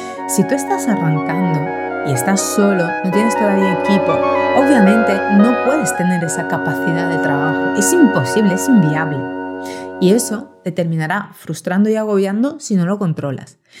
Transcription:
0.00 0.15 A#3 medium
0.00 0.16 C#5 medium
0.00 0.15 F#5 medium
0.16 2.96 F#2 medium
0.16 1.62 C#4 medium
0.16 0.92 C#5 medium
0.16 2.41 F#5 medium
0.16 0.44 A#5 loud
0.42 0.67 G#5 medium
0.67 0.79 A#5 medium
0.90 2.40 A#4 medium
0.90 1.03 A#5 loud
1.16 1.22 C#6 medium
1.29 1.43 B5 medium
1.42 1.65 A#5 loud
1.66 3.13 D#4 medium
1.66 1.89 G#5 medium
1.90 2.14 F5 loud
2.14 2.25 G#5 loud
2.38 3.11 B4 medium
2.38 2.64 D#5 loud
2.38 5.40 G#5 medium
2.62 2.78 F5 loud
2.77 2.88 F#5 loud
2.88 2.99 G#5 loud
3.11 5.92 F#2 loud
3.11 4.62 D4 medium
3.11 3.86 B4 loud
3.11 3.35 B5 loud
3.36 3.47 A#5 loud
3.61 3.72 B5 loud
3.85 4.60 D5 medium
3.85 3.96 B5 loud
4.09 4.15 D6 loud
4.23 4.37 C#6 loud
4.35 4.60 B5 loud
4.60 5.39 C#4 loud
4.60 5.21 B4 loud
4.60 4.85 G#5 loud
4.86 5.14 F5 loud
5.13 5.38 G#5 loud
5.38 5.95 B3 loud
5.38 5.94 B4 medium
5.38 5.68 D#5 loud
5.38 5.96 G#5 loud
5.66 5.82 F5 loud
5.81 5.93 F#5 loud
5.94 6.21 G#5 loud
6.21 10.34 F#2 loud
6.21 10.34 C#4 medium
6.21 10.34 A#4 medium
6.21 10.32 F#5 loud
6.26 10.35 A#5 medium

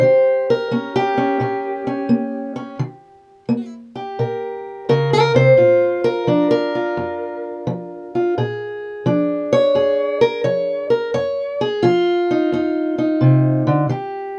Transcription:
0.00 0.67 D#3 medium
0.00 0.95 G4 soft
0.00 0.49 C5 medium
0.50 1.65 A#4 medium
0.71 1.36 A#3 medium
0.71 1.17 C#4 soft
0.96 3.73 G4 medium
1.18 1.40 C#4 soft
1.40 2.05 A#2 medium
1.40 1.86 C#4 soft
1.87 2.55 C#4 soft
2.09 2.75 A#3 medium
2.56 2.77 C#4 soft
2.79 3.45 D#3 medium
3.49 3.51 A#3 medium
3.96 5.55 G4 soft
4.19 4.84 A#2 medium
4.19 4.89 A#4 soft
4.89 5.34 C#3 medium
4.89 5.12 A#4 medium
5.13 5.35 A#4 medium
5.35 5.57 C3 medium
5.35 6.04 C5 medium
5.57 6.22 A#2 medium
5.57 6.75 F4 soft
6.04 6.50 A#4 medium
6.27 6.92 F3 medium
6.27 8.33 D4 soft
6.51 9.28 A#4 medium
6.75 8.15 F4 soft
6.97 7.62 F2 medium
7.67 8.31 F3 medium
8.15 8.38 F4 soft
8.38 9.01 A#2 medium
8.38 9.74 G#4 soft
9.06 9.70 F3 medium
9.06 11.10 D4 soft
9.53 10.21 C#5 loud
9.75 10.39 F2 medium
9.75 11.10 G#4 soft
10.21 10.44 A#4 medium
10.44 11.09 F3 medium
10.44 10.90 C#5 medium
10.90 11.13 A#4 medium
11.14 11.78 F2 medium
11.14 11.59 C#5 medium
11.61 11.83 G#4 medium
11.83 12.47 F3 medium
11.83 13.89 F4 medium
12.31 12.53 D#4 soft
12.52 13.16 F2 medium
12.52 12.97 D#4 soft
12.98 13.87 D#4 soft
13.21 13.66 C3 medium
13.67 13.89 D3 medium
13.89 14.39 D#3 medium
13.89 14.39 G4 soft

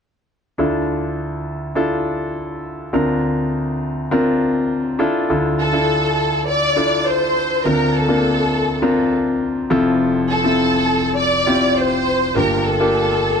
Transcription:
0.58 2.90 D2 soft
0.58 2.90 D3 soft
0.58 1.67 D4 medium
0.58 1.67 E4 soft
0.58 1.68 F4 soft
0.58 1.68 A4 medium
1.75 2.85 D4 medium
1.75 2.85 E4 medium
1.75 2.85 F4 medium
1.75 2.85 A4 medium
2.93 4.95 D2 medium
2.93 4.95 D3 medium
2.93 4.02 C4 medium
2.93 4.03 D4 medium
2.93 4.03 F4 soft
2.93 4.03 A#4 medium
4.11 5.00 C4 medium
4.11 4.97 D4 medium
4.11 4.98 F4 medium
4.11 5.00 A#4 medium
4.99 5.26 D4 medium
4.99 5.27 E4 medium
4.99 5.27 F4 medium
4.99 5.27 A4 medium
5.29 7.61 D2 medium
5.29 7.61 D3 medium
5.29 5.70 D4 medium
5.29 5.70 E4 medium
5.29 5.70 F4 medium
5.29 5.71 A4 medium
5.59 6.43 A4 medium
5.73 6.68 D4 soft
5.73 6.69 E4 soft
5.73 6.69 F4 medium
5.73 6.69 A4 medium
6.47 7.06 D5 medium
6.76 7.58 D4 medium
6.76 7.58 E4 medium
6.76 7.58 F4 soft
6.76 7.58 A4 medium
7.07 7.65 C5 medium
7.65 9.67 D2 soft
7.65 9.67 D3 soft
7.65 8.06 C4 medium
7.65 8.06 D4 medium
7.65 8.06 F4 soft
7.65 8.06 A#4 medium
7.65 7.94 A#4 medium
7.94 9.12 A4 medium
8.09 8.77 A#3 medium
8.09 8.77 C4 medium
8.09 8.77 D4 medium
8.09 8.77 F4 soft
8.82 9.69 C4 medium
8.82 9.70 D4 medium
8.82 9.69 F4 medium
8.82 9.71 A#4 medium
9.70 12.02 F1 medium
9.70 12.02 F2 medium
9.70 10.39 C4 medium
9.70 10.39 E4 medium
9.70 10.39 F4 medium
9.70 10.39 A4 medium
10.30 11.14 A4 medium
10.44 11.39 C4 medium
10.44 11.39 E4 medium
10.44 11.40 F4 soft
10.44 11.40 A4 medium
11.18 11.76 D5 medium
11.47 12.29 C4 medium
11.47 12.29 E4 medium
11.47 12.29 F4 medium
11.47 12.29 G4 medium
11.77 12.36 C5 medium
12.35 13.40 G1 soft
12.35 13.40 G2 soft
12.35 12.76 A#3 medium
12.35 12.76 D4 soft
12.35 12.76 F4 soft
12.35 12.76 G4 medium
12.35 12.66 A#4 medium
12.67 13.40 A4 medium
12.80 13.40 A#3 medium
12.80 13.40 D4 soft
12.80 13.40 F4 soft
12.80 13.40 G4 medium

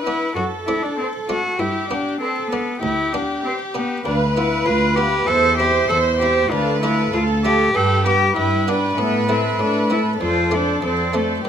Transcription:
0.00 0.34 E4 medium
0.00 0.21 B4 medium
0.00 0.36 B4 medium
0.07 0.28 B3 soft
0.07 0.29 D4 soft
0.35 0.85 F#2 medium
0.35 0.85 F#2 soft
0.35 0.43 F#4 medium
0.35 1.57 A4 medium
0.66 1.12 A3 soft
0.66 1.12 C4 soft
0.66 1.12 D4 soft
0.66 0.84 E4 medium
0.82 0.97 D4 medium
0.98 1.06 C4 medium
0.98 1.45 C5 soft
0.98 1.44 D5 medium
1.29 1.51 A3 soft
1.29 1.51 C4 soft
1.29 1.52 D4 soft
1.29 1.60 F#4 medium
1.59 2.08 G2 medium
1.59 2.08 G2 soft
1.59 1.89 E4 medium
1.59 2.20 G4 medium
1.89 2.35 B3 soft
1.89 2.20 D4 medium
1.89 2.35 D4 soft
2.20 2.50 C4 medium
2.20 2.82 A4 medium
2.20 2.67 B4 medium
2.20 2.67 D5 soft
2.51 2.82 B3 medium
2.51 2.75 B3 soft
2.51 2.75 D4 soft
2.82 3.32 D2 medium
2.82 3.31 D2 soft
2.82 3.14 E4 medium
2.82 4.03 G4 medium
3.13 3.58 B3 soft
3.13 3.43 D4 medium
3.13 3.58 D4 soft
3.44 3.52 C4 medium
3.44 3.90 B4 medium
3.44 3.90 D5 medium
3.74 4.04 B3 medium
3.74 3.97 B3 soft
3.74 3.97 D4 soft
4.05 4.57 D2 soft
4.05 4.60 D2 medium
4.05 4.13 D4 medium
4.05 4.35 B4 medium
4.05 5.26 B4 medium
4.05 4.35 F5 soft
4.35 4.81 B3 soft
4.35 4.66 E4 medium
4.35 4.81 F4 soft
4.35 4.65 B4 soft
4.35 4.66 F5 medium
4.65 5.18 D2 soft
4.65 5.21 D2 medium
4.65 4.98 F4 medium
4.65 4.95 B4 medium
4.65 4.96 F5 soft
4.96 5.20 B3 soft
4.96 5.20 F4 soft
4.96 5.28 G4 medium
4.96 5.27 B4 soft
4.96 5.28 F5 soft
5.26 5.82 E2 medium
5.26 5.80 E2 soft
5.26 5.57 A4 medium
5.26 5.57 C5 medium
5.26 6.51 C5 medium
5.26 5.59 E5 medium
5.58 6.04 C4 soft
5.58 6.04 E4 soft
5.58 5.88 G4 medium
5.58 5.88 C5 soft
5.58 5.89 E5 soft
5.89 6.44 E2 medium
5.89 6.42 E2 soft
5.89 5.97 A4 medium
5.89 6.19 C5 medium
5.89 6.21 E5 medium
6.19 6.43 C4 soft
6.19 6.52 G4 medium
6.19 6.51 C5 soft
6.19 6.52 E5 soft
6.23 6.44 E4 soft
6.50 7.06 D2 medium
6.50 7.03 D2 soft
6.50 6.81 D4 medium
6.50 6.81 A4 medium
6.50 7.11 B4 medium
6.50 6.81 F5 medium
6.82 7.27 A3 soft
6.82 7.28 D4 soft
6.82 7.12 E4 medium
6.82 7.28 F4 soft
6.82 7.11 A4 soft
6.82 7.12 F5 medium
7.12 7.67 D2 medium
7.12 7.65 D2 soft
7.12 7.22 F4 medium
7.12 7.43 A4 medium
7.12 7.75 A4 medium
7.12 7.42 F5 soft
7.44 7.67 A3 soft
7.44 7.67 D4 soft
7.44 7.67 F4 soft
7.44 7.77 G4 medium
7.44 7.74 A4 medium
7.44 7.74 F5 soft
7.74 8.29 G2 medium
7.74 8.26 G2 soft
7.74 8.34 G4 medium
7.74 8.06 A4 medium
7.74 8.05 B4 soft
7.74 8.04 G5 medium
8.05 8.50 B3 soft
8.05 8.50 D4 soft
8.05 8.36 G4 medium
8.05 8.50 G4 soft
8.05 8.36 B4 soft
8.05 8.35 G5 soft
8.35 8.90 G2 medium
8.35 8.88 G2 soft
8.35 8.70 E4 medium
8.35 10.17 B4 medium
8.35 8.67 B4 medium
8.35 8.64 G5 medium
8.65 8.90 B3 soft
8.65 9.00 D4 medium
8.65 8.90 D4 soft
8.65 8.90 G4 soft
8.65 8.98 B4 soft
8.65 8.96 G5 medium
8.97 9.52 A2 medium
8.97 9.49 A2 soft
8.97 9.31 B3 medium
8.97 9.28 A4 medium
8.97 9.27 E5 medium
9.28 9.73 A3 soft
9.28 9.73 C4 soft
9.28 9.62 C4 medium
9.28 9.73 E4 soft
9.28 9.59 A4 soft
9.28 9.57 E5 medium
9.58 10.13 A2 medium
9.58 10.11 A2 soft
9.58 9.91 D4 medium
9.58 9.89 A4 medium
9.58 9.88 E5 medium
9.90 10.12 A3 soft
9.90 10.13 C4 soft
9.90 10.13 E4 soft
9.90 9.99 E4 medium
9.90 10.21 A4 medium
9.90 10.20 E5 soft
10.20 10.73 F2 soft
10.20 10.76 F2 medium
10.20 10.55 F4 medium
10.20 11.43 A4 medium
10.20 10.51 C5 soft
10.20 10.51 D5 medium
10.51 10.96 A3 soft
10.51 10.97 C4 soft
10.51 10.97 D4 soft
10.51 10.82 D4 medium
10.51 10.82 C5 soft
10.51 10.81 D5 soft
10.82 11.35 F2 soft
10.82 11.38 F2 medium
10.82 11.17 C4 medium
10.82 11.14 C5 soft
10.82 11.13 D5 soft
11.14 11.36 A3 soft
11.14 11.46 A3 medium
11.14 11.37 C4 soft
11.14 11.37 D4 soft
11.14 11.45 C5 soft
11.14 11.45 D5 soft
11.45 11.48 G2 medium
11.45 11.48 G2 soft
11.45 11.48 G4 medium

